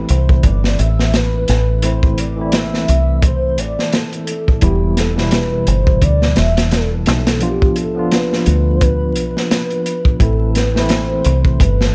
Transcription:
0.00 1.83 E3 medium
0.00 1.84 A3 medium
0.00 1.84 C4 medium
0.00 1.85 E4 loud
0.09 0.41 C2 medium
0.09 0.42 C5 loud
0.09 closed hi-hat medium
0.29 kick medium
0.43 0.75 G1 medium
0.43 0.76 D5 loud
0.43 kick loud
0.43 closed hi-hat medium
0.64 snare medium
0.79 1.46 A1 medium
0.79 1.16 E5 loud
0.79 closed hi-hat medium
0.99 snare soft
1.14 1.86 B4 loud
1.14 snare loud
1.14 closed hi-hat medium
1.48 2.86 A1 medium
1.48 snare soft
1.48 closed hi-hat medium
1.82 2.33 E3 medium
1.82 2.34 A3 medium
1.82 2.34 C4 medium
1.82 2.34 E4 medium
1.82 2.21 C5 loud
1.82 closed hi-hat medium
2.03 kick medium
2.18 2.54 D5 medium
2.18 closed hi-hat medium
2.36 4.58 E3 medium
2.36 4.59 A3 medium
2.36 4.59 C4 medium
2.41 4.60 E4 medium
2.52 3.19 E5 loud
2.52 snare loud
2.52 closed hi-hat medium
2.74 snare soft
2.88 3.58 C2 medium
2.88 closed hi-hat medium
3.22 3.61 C5 loud
3.22 kick loud
3.22 closed hi-hat medium
3.58 3.76 A1 medium
3.58 3.96 D5 medium
3.58 closed hi-hat medium
3.79 snare soft
3.92 4.63 A4 loud
3.92 snare loud
3.92 closed hi-hat medium
4.13 closed hi-hat soft
4.27 closed hi-hat medium
4.48 kick medium
4.61 5.64 E1 medium
4.61 5.12 E3 medium
4.61 5.13 G3 medium
4.61 5.13 B3 medium
4.61 5.13 E4 medium
4.61 5.00 G4 loud
4.61 kick loud
4.61 closed hi-hat medium
4.97 5.32 A4 medium
4.97 snare soft
4.97 closed hi-hat medium
5.15 7.38 B2 medium
5.15 7.37 E3 medium
5.15 7.38 G3 medium
5.15 snare soft
5.20 7.39 E4 medium
5.31 5.69 B4 loud
5.31 snare loud
5.31 closed hi-hat medium
5.67 5.99 G1 medium
5.67 6.05 C5 loud
5.67 closed hi-hat medium
5.87 kick medium
6.02 6.33 D2 medium
6.02 6.39 D5 loud
6.02 kick loud
6.02 closed hi-hat medium
6.22 snare soft
6.36 7.08 E1 medium
6.36 6.74 E5 loud
6.36 snare medium
6.36 closed hi-hat medium
6.57 snare loud
6.57 closed hi-hat medium
6.71 7.42 A4 loud
6.71 snare loud
6.71 closed hi-hat medium
7.06 8.44 B1 medium
7.06 snare medium
7.06 closed hi-hat medium
7.27 snare loud
7.27 closed hi-hat medium
7.40 7.91 F3 medium
7.40 7.92 B3 medium
7.40 7.92 D4 medium
7.40 7.92 F4 medium
7.40 7.75 G4 medium
7.40 closed hi-hat medium
7.62 kick medium
7.76 8.14 A4 medium
7.76 closed hi-hat medium
7.94 10.16 F3 medium
7.94 10.17 B3 medium
7.94 10.17 D4 medium
7.99 10.18 F4 medium
8.11 8.75 B4 loud
8.11 snare loud
8.11 closed hi-hat medium
8.33 snare soft
8.46 9.17 D2 medium
8.46 closed hi-hat medium
8.76 8.83 C5 medium
8.81 9.51 B4 loud
8.81 kick loud
8.81 closed hi-hat medium
9.16 9.34 B1 loud
9.16 closed hi-hat medium
9.37 snare soft
9.51 10.17 B4 loud
9.51 snare loud
9.51 closed hi-hat medium
9.70 closed hi-hat soft
9.86 closed hi-hat medium
10.05 kick medium
10.20 11.22 A1 medium
10.20 10.70 E3 medium
10.20 10.71 A3 medium
10.20 10.71 C4 medium
10.20 10.72 E4 medium
10.20 10.58 A4 medium
10.20 kick loud
10.20 closed hi-hat medium
10.55 10.91 B4 medium
10.55 snare soft
10.55 closed hi-hat medium
10.74 11.95 E3 medium
10.74 11.95 A3 medium
10.74 11.95 C4 medium
10.74 snare soft
10.78 11.95 E4 loud
10.89 11.63 C5 loud
10.89 snare loud
10.89 closed hi-hat medium
11.24 11.57 C2 medium
11.24 closed hi-hat medium
11.45 kick medium
11.60 11.92 G1 medium
11.60 11.95 B4 loud
11.60 kick loud
11.60 closed hi-hat medium
11.81 snare medium

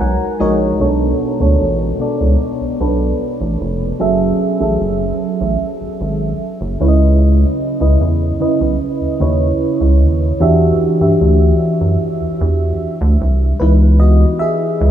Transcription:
0.00 0.17 B1 loud
0.00 0.40 G#3 medium
0.00 0.40 D#4 medium
0.00 0.40 F#4 medium
0.00 0.41 A#4 medium
0.00 0.41 C#5 medium
0.00 0.38 F#5 medium
0.00 0.82 G#5 medium
0.00 0.82 A#5 medium
0.40 0.73 A#1 loud
0.40 0.68 G#3 medium
0.40 0.69 D#4 medium
0.40 0.69 F#4 medium
0.40 0.69 A#4 medium
0.40 0.69 C#5 medium
0.40 0.78 D#5 medium
0.80 1.13 B1 loud
0.80 1.23 B2 loud
0.80 1.23 B3 medium
0.80 1.23 D4 medium
0.80 1.23 A4 medium
0.80 1.23 C#5 loud
1.40 1.57 D2 loud
1.40 1.83 B2 medium
1.40 1.83 B3 medium
1.40 1.83 D4 medium
1.40 1.83 A4 medium
1.40 1.83 C#5 medium
1.61 1.93 A1 medium
2.00 2.57 B2 medium
2.00 2.57 B3 medium
2.00 2.57 D4 medium
2.00 2.57 A4 medium
2.00 2.57 D5 medium
2.21 2.37 C#2 medium
2.61 2.69 B1 soft
2.80 3.13 B1 medium
2.80 3.65 B2 medium
2.80 3.65 B3 medium
2.80 3.65 D4 medium
2.80 3.65 A4 medium
2.80 3.66 B4 medium
3.41 3.57 A1 medium
3.61 3.93 F1 medium
4.00 4.33 F#1 loud
4.00 4.42 F#3 loud
4.00 4.43 C#4 medium
4.00 4.43 G#4 loud
4.00 4.43 A4 medium
4.00 4.43 E5 loud
4.60 4.77 A1 medium
4.60 5.73 F#3 medium
4.60 5.73 C#4 medium
4.60 5.73 G#4 medium
4.60 5.74 A4 medium
4.60 5.74 E5 medium
4.81 5.13 F#1 medium
5.41 5.57 A1 loud
5.81 5.89 G#1 soft
6.01 6.33 G#1 medium
6.61 6.77 F#1 loud
6.80 7.45 C#2 loud
6.80 7.60 C#3 medium
6.80 7.61 C#4 medium
6.80 7.61 E4 medium
6.80 7.61 B4 medium
6.80 6.88 C#5 medium
6.88 7.65 D#5 medium
7.80 7.97 C#2 medium
7.80 8.23 C#3 medium
7.80 8.23 C#4 medium
7.80 8.23 E4 medium
7.80 8.23 B4 medium
7.80 8.23 D#5 medium
8.01 8.33 E2 loud
8.40 8.97 C#3 medium
8.40 8.97 C#4 medium
8.40 8.97 E4 medium
8.40 8.97 B4 medium
8.40 8.98 D#5 medium
8.61 8.77 B1 medium
9.01 9.09 D#2 soft
9.20 9.53 D#2 loud
9.20 10.05 C#3 medium
9.20 10.05 C#4 medium
9.20 10.05 E4 medium
9.20 10.06 B4 medium
9.20 10.06 C#5 medium
9.81 10.02 C#2 medium
10.01 10.33 D#2 medium
10.40 10.73 E2 loud
10.40 10.83 E3 loud
10.40 10.83 D4 loud
10.40 10.83 F#4 medium
10.40 10.83 G4 medium
10.40 10.84 E5 loud
11.00 11.17 G2 medium
11.00 12.13 E3 medium
11.00 12.13 D4 medium
11.00 12.14 F#4 medium
11.00 12.14 G4 medium
11.00 12.14 E5 medium
11.21 11.53 D2 loud
11.81 11.97 F#2 medium
12.21 12.29 E2 soft
12.41 12.73 E2 loud
13.01 13.17 D2 loud
13.21 13.53 C2 medium
13.60 14.25 C#2 loud
13.60 14.14 E3 medium
13.60 14.14 B3 medium
13.60 14.14 D#4 medium
13.60 13.76 E4 medium
13.60 13.74 B4 medium
14.00 14.38 F#4 medium
14.00 14.41 D#5 medium
14.39 14.90 G#4 medium
14.39 14.90 E5 loud
14.81 14.90 C#2 loud

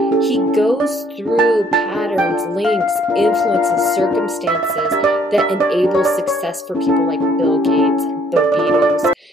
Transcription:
0.00 0.12 G4 medium
0.11 0.26 C#4 medium
0.11 0.26 E4 medium
0.11 0.26 G4 medium
0.11 0.54 A4 medium
0.34 0.42 C#4 medium
0.34 0.42 E4 medium
0.34 0.42 A4 medium
0.46 0.94 C#4 medium
0.46 0.95 E4 medium
0.46 0.95 A4 medium
0.80 1.40 D5 medium
1.25 1.33 D4 medium
1.25 1.33 F4 medium
1.25 1.34 A4 medium
1.38 1.58 D4 medium
1.38 1.59 F4 medium
1.38 1.59 A4 medium
1.38 1.72 A5 medium
1.71 1.86 D4 medium
1.71 1.86 F4 medium
1.71 1.87 A4 medium
1.71 2.15 A5 loud
1.95 2.09 D4 medium
1.95 2.10 F4 medium
1.95 2.10 A4 medium
2.17 2.25 D4 medium
2.17 2.25 F4 medium
2.17 2.26 A4 medium
2.17 2.65 G5 medium
2.30 2.78 D4 medium
2.30 2.78 F4 medium
2.30 2.79 A4 medium
2.65 2.71 F5 medium
2.72 2.79 F5 soft
2.81 2.86 F5 medium
2.88 2.94 F5 soft
2.96 3.02 F5 soft
3.03 3.09 F5 soft
3.08 3.16 D4 medium
3.08 3.16 F4 medium
3.08 3.17 A#4 medium
3.08 3.16 F5 soft
3.17 3.41 D4 medium
3.17 3.42 F4 medium
3.17 3.23 F5 soft
3.22 3.42 A#4 medium
3.22 3.31 F5 soft
3.33 3.39 F5 soft
3.40 3.47 F5 medium
3.48 3.53 F5 soft
3.54 3.69 D4 medium
3.54 3.69 F4 medium
3.54 3.69 A#4 medium
3.54 3.61 F5 medium
3.62 3.69 F5 soft
3.70 3.76 F5 medium
3.77 3.92 D4 medium
3.77 3.92 F4 medium
3.77 3.92 A#4 medium
3.77 3.84 F5 soft
3.86 3.92 F5 medium
3.99 4.07 D4 medium
3.99 4.07 F4 medium
3.99 4.08 A#4 medium
4.11 4.60 D4 medium
4.11 4.60 F4 medium
4.11 4.61 A#4 medium
4.47 4.54 E5 medium
4.55 4.62 E5 medium
4.63 4.69 E5 medium
4.70 4.77 E5 medium
4.78 4.84 E5 medium
4.85 4.91 E5 medium
4.91 4.99 D4 medium
4.91 4.99 G4 medium
4.91 5.00 A#4 medium
4.91 5.00 E5 medium
5.03 5.24 D4 medium
5.03 5.25 G4 medium
5.03 5.25 A#4 medium
5.03 5.35 D5 medium
5.38 5.52 D4 medium
5.38 5.53 G4 medium
5.38 5.53 A#4 medium
5.38 5.62 E5 loud
5.60 5.75 D4 medium
5.60 5.75 G4 medium
5.60 5.76 C#5 medium
5.60 5.97 D5 medium
5.83 5.91 D4 medium
5.83 5.91 G4 medium
5.83 5.92 A#4 medium
5.95 6.43 D4 medium
5.95 6.44 G4 medium
5.95 6.44 A#4 medium
5.95 6.06 C#5 medium
6.05 6.27 D5 medium
6.28 7.85 C#5 medium
6.75 6.82 C#4 medium
6.75 6.83 E4 medium
6.75 6.83 A4 medium
6.87 7.08 C#4 medium
6.87 7.08 E4 medium
6.87 7.09 A4 medium
7.20 7.35 C#4 medium
7.20 7.35 E4 medium
7.20 7.36 A4 medium
7.43 7.58 C#4 medium
7.43 7.58 E4 medium
7.43 7.59 G4 medium
7.65 7.73 C#4 medium
7.65 7.74 E4 medium
7.65 7.74 A4 medium
7.77 8.26 C#4 medium
7.77 8.26 E4 medium
7.77 8.27 A4 medium
8.36 8.43 A4 medium
8.36 8.43 D5 medium
8.44 8.51 D5 medium
8.52 8.58 D5 medium
8.57 8.65 D4 medium
8.57 8.65 F4 medium
8.57 8.66 A4 medium
8.57 8.66 D5 medium
8.67 8.90 D4 medium
8.67 8.91 F4 medium
8.67 8.73 D5 medium
8.71 8.91 A4 medium
8.71 8.81 D5 medium
8.82 8.89 D5 medium
8.90 8.97 D5 medium
9.03 9.13 D4 medium
9.03 9.13 F4 medium
9.03 9.13 A4 medium
9.03 9.13 C5 medium
9.03 9.13 E5 medium

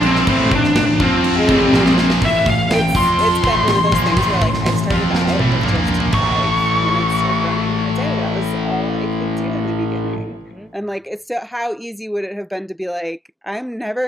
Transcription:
0.00 0.23 A#1 loud
0.00 0.26 A#2 medium
0.00 0.26 F3 loud
0.00 0.26 A#3 loud
0.00 crash medium
0.06 0.27 C4 medium
0.16 snare soft
0.26 0.50 A1 loud
0.26 0.50 A2 medium
0.26 0.51 E3 loud
0.26 0.51 A3 loud
0.26 kick loud
0.26 crash medium
0.30 0.51 C4 medium
0.51 0.74 A1 medium
0.51 0.71 A2 medium
0.51 0.71 E3 medium
0.51 kick medium
0.51 crash medium
0.55 1.03 D4 medium
0.64 snare soft
0.75 0.98 A1 medium
0.75 0.95 A2 medium
0.75 0.96 E3 medium
0.75 snare loud
0.75 crash medium
1.00 1.45 F2 loud
1.00 1.48 F3 loud
1.00 1.48 C4 medium
1.00 1.95 C4 medium
1.00 1.49 F4 loud
1.00 kick loud
1.00 crash medium
1.24 crash medium
1.48 1.71 A1 medium
1.48 1.73 A2 medium
1.48 1.73 E3 loud
1.48 1.73 A3 medium
1.48 kick loud
1.48 crash medium
1.73 2.18 A#1 medium
1.73 2.22 A#2 loud
1.73 2.22 F3 loud
1.73 2.22 A#3 loud
1.73 snare medium
1.86 snare medium
1.98 snare medium
2.10 snare loud
2.22 2.44 A1 medium
2.22 2.45 A2 loud
2.22 2.46 E3 loud
2.22 2.47 A3 loud
2.22 2.49 E5 medium
2.22 kick loud
2.22 open hi-hat medium
2.46 2.69 A1 medium
2.46 2.66 A2 medium
2.46 2.67 E3 medium
2.46 2.73 F5 medium
2.46 kick medium
2.46 open hi-hat medium
2.70 2.93 A1 medium
2.70 2.90 A2 medium
2.70 2.90 E3 medium
2.70 2.97 G5 medium
2.70 snare loud
2.70 open hi-hat medium
2.95 3.40 F2 loud
2.95 3.43 F3 medium
2.95 3.44 C4 loud
2.95 3.44 F4 loud
2.95 5.61 C6 medium
2.95 kick medium
2.95 open hi-hat medium
3.19 open hi-hat medium
3.43 3.66 A1 medium
3.43 3.68 A2 medium
3.43 3.68 E3 medium
3.43 3.68 A3 loud
3.43 kick loud
3.43 open hi-hat medium
3.68 3.91 A1 medium
3.68 3.88 A2 medium
3.68 3.89 E3 medium
3.68 snare loud
3.68 open hi-hat medium
3.92 4.15 A#1 loud
3.92 4.17 A#2 medium
3.92 4.17 F3 medium
3.92 4.17 A#3 medium
3.92 kick loud
3.92 open hi-hat soft
4.05 snare soft
4.17 4.40 A1 medium
4.17 4.41 A2 medium
4.17 4.41 E3 loud
4.17 4.42 A3 loud
4.17 kick loud
4.17 open hi-hat medium
4.41 4.64 A1 medium
4.41 4.62 A2 medium
4.41 4.62 E3 medium
4.41 kick medium
4.41 open hi-hat soft
4.54 snare soft
4.66 4.89 A1 medium
4.66 4.87 A2 medium
4.66 4.87 E3 medium
4.66 snare loud
4.66 open hi-hat medium
4.90 5.36 F2 medium
4.90 5.39 F3 medium
4.90 5.39 C4 loud
4.90 5.40 F4 loud
4.90 kick medium
4.90 open hi-hat soft
5.15 snare medium
5.27 snare medium
5.39 5.62 A1 medium
5.39 5.64 A2 medium
5.39 5.65 E3 medium
5.39 5.66 A3 medium
5.39 high tom medium
5.52 high tom medium
5.63 6.09 A#1 loud
5.63 6.12 A#2 medium
5.63 6.13 F3 medium
5.63 6.13 A#3 medium
5.63 mid tom medium
5.76 mid tom medium
5.88 floor tom medium
6.00 floor tom medium
6.12 10.11 A1 medium
6.12 10.15 A2 medium
6.12 10.17 E3 medium
6.12 10.13 C#6 medium
6.12 kick loud
6.12 crash medium
6.16 10.19 A3 medium

